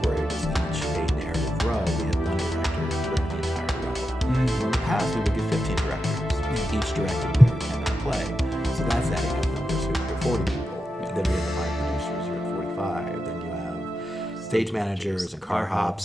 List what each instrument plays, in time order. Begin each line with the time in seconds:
Already playing: analog synth pad F3 D5 A5
0.04 analog synth bass D2, analog polysynth F3 A3 D4 F4 A4 E5, kick, closed hi-hat
0.17 analog synth bass D2, closed hi-hat
0.30 analog synth bass D2, open hi-hat
0.43 analog synth bass D1, analog polysynth E4 G4, closed hi-hat, high tom
0.56 analog synth bass D2, kick, clap, closed hi-hat
0.69 analog synth bass D1, high tom
0.82 analog synth bass D2, analog polysynth F3 A3 D4 E4 F4 A4, clap, open hi-hat
0.95 analog synth bass D2, closed hi-hat
1.08 analog synth bass D2, kick, closed hi-hat
1.21 analog synth bass D1, closed hi-hat
1.34 analog synth bass C2, analog polysynth F3 A3 D4 E4, open hi-hat, high tom
1.47 analog synth bass A1, closed hi-hat
1.60 analog synth bass D2, kick, clap, closed hi-hat
1.73 analog synth bass D2, closed hi-hat
1.86 analog synth bass D2, analog polysynth F3 A3 D4 E4, open hi-hat, high tom
1.99 analog synth bass D2, closed hi-hat
2.13 analog synth bass E2, analog polysynth G3 B3 E4 G4, analog synth pad G4 B4 E5 B5, kick, closed hi-hat
2.26 analog synth bass E2, closed hi-hat
2.39 analog synth bass E1, open hi-hat
2.52 analog synth bass E2, analog polysynth G3 E4, closed hi-hat
2.65 analog synth bass E2, kick, clap, closed hi-hat
2.78 analog synth bass E2, high tom
2.91 analog synth bass E2, analog polysynth G3 B3 E4 G4, open hi-hat
3.04 analog synth bass D2, closed hi-hat
3.17 analog synth bass E2, kick, closed hi-hat
3.30 analog synth bass E2, closed hi-hat
3.43 analog synth bass E2, analog polysynth G3 B3 E4 G4, open hi-hat
3.56 analog synth bass E2, closed hi-hat
3.69 analog synth bass B1, kick, clap, closed hi-hat
3.82 analog synth bass B1, closed hi-hat
3.95 analog synth bass B1, analog polysynth G3 B3 E4 G4, open hi-hat
4.08 analog synth bass B1, closed hi-hat
4.21 analog synth bass A1, analog polysynth E3 A3 C4 E4 A4, analog synth pad A4 C5 C6, kick, closed hi-hat
4.34 analog synth bass A1, closed hi-hat
4.47 analog synth bass A1, open hi-hat
4.60 analog synth bass A2, analog polysynth E4 G4, closed hi-hat
4.74 analog synth bass A1, kick, clap, closed hi-hat
4.87 analog synth bass A2, high tom
5.00 analog synth bass A1, analog polysynth E3 A3 C4 E4 A4, clap, open hi-hat
5.13 analog synth bass A1, closed hi-hat
5.26 analog synth bass A1, kick, closed hi-hat
5.39 analog synth bass A2, closed hi-hat
5.52 analog synth bass A1, analog polysynth E3 A3 C4 E4, open hi-hat, high tom
5.65 analog synth bass A1, closed hi-hat
5.78 analog synth bass A1, kick, clap, closed hi-hat
5.91 analog synth bass A1, closed hi-hat
6.04 analog synth bass A2, analog polysynth E3 A3 C4 E4, open hi-hat, high tom
6.17 analog synth bass A1, closed hi-hat
6.30 analog synth bass D2, analog polysynth F3 A3 D4 F4 A4 E5, analog synth pad D6, kick, closed hi-hat
6.43 analog synth bass D2, closed hi-hat
6.56 analog synth bass D1, open hi-hat
6.69 analog synth bass D2, analog polysynth E4 G4, closed hi-hat
6.82 analog synth bass D2, kick, clap, closed hi-hat
6.95 analog synth bass D2, high tom
7.08 analog synth bass D2, analog polysynth F3 A3 D4 E4 F4 A4, open hi-hat
7.21 analog synth bass C2, closed hi-hat
7.34 analog synth bass D2, kick, closed hi-hat
7.47 analog synth bass D2, closed hi-hat
7.60 analog synth bass D2, analog polysynth F3 A3 D4 E4, open hi-hat
7.73 analog synth bass D2, closed hi-hat
7.87 analog synth bass A1, kick, clap, closed hi-hat
8.00 analog synth bass A1, closed hi-hat
8.12 analog synth bass A1, analog polysynth F3 A3 D4 E4, open hi-hat
8.26 analog synth bass A1, closed hi-hat
8.39 analog synth bass C2, analog polysynth E3 G3 C4 E4, analog synth pad G4 C5 C6, kick, closed hi-hat
8.52 analog synth bass C2, closed hi-hat
8.65 analog synth bass C2, kick, open hi-hat
8.78 analog synth bass G1, analog polysynth C4 E4, closed hi-hat, high tom
8.91 analog synth bass C2, kick, clap, closed hi-hat
9.04 analog synth bass G1, high tom
9.17 analog synth bass C2, analog polysynth E3 G3 C4 D4 E4 F4, clap, open hi-hat
9.30 analog synth bass C2, closed hi-hat
9.43 analog synth bass C2, kick, closed hi-hat
9.56 analog synth bass G1, closed hi-hat
9.69 analog synth bass G1, analog polysynth E3 G3 C4 E4, open hi-hat, high tom
9.82 analog synth bass G1, closed hi-hat
9.95 analog synth bass C2, kick, clap, closed hi-hat
10.08 analog synth bass C2, closed hi-hat
10.21 analog synth bass C2, analog polysynth E3 G3 C4 E4, open hi-hat, high tom
10.34 analog synth bass C2, closed hi-hat
10.47 analog synth bass D2, analog synth pad F3 A4 D5 E5 A5, analog polysynth F3 A3 D4 E4 F4, kick, snare
11.25 analog synth bass D2, analog polysynth F3 A3 D4 F4 E5, kick, crash